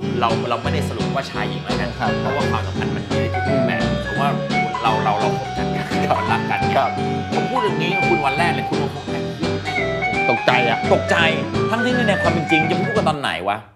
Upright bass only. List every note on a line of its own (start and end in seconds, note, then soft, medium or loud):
0.00 0.28 G2 medium
0.29 0.63 A2 loud
0.64 0.98 F#2 medium
0.99 1.33 E2 medium
1.34 1.68 D2 medium
1.69 2.03 B1 medium
2.04 2.39 A1 medium
2.40 2.74 F#1 medium
2.75 3.09 E1 medium
3.10 3.44 F#1 loud
3.45 3.79 A1 medium
3.80 4.14 B1 medium
4.15 4.49 C#2 medium
4.51 4.85 D2 loud
4.85 5.20 G1 medium
5.20 5.55 B1 medium
5.56 5.90 D2 medium
5.90 6.25 F#2 loud
6.25 6.60 A2 medium
6.61 6.95 G2 medium
6.96 7.31 F#2 medium
7.32 7.66 E2 loud
7.66 8.01 C#2 medium
8.02 8.36 A1 medium
8.37 8.71 G1 medium
8.72 9.06 F#1 loud
9.07 9.41 E1 medium
9.42 9.76 G1 medium
9.77 10.12 B1 medium
10.12 10.47 D2 medium
10.47 10.82 E2 medium
10.84 11.18 F#2 loud
11.19 11.53 G2 medium
11.54 11.88 A2 loud
11.90 12.24 F#2 loud
12.24 12.58 G2 loud
12.60 12.94 A2 loud
12.95 13.14 F#2 loud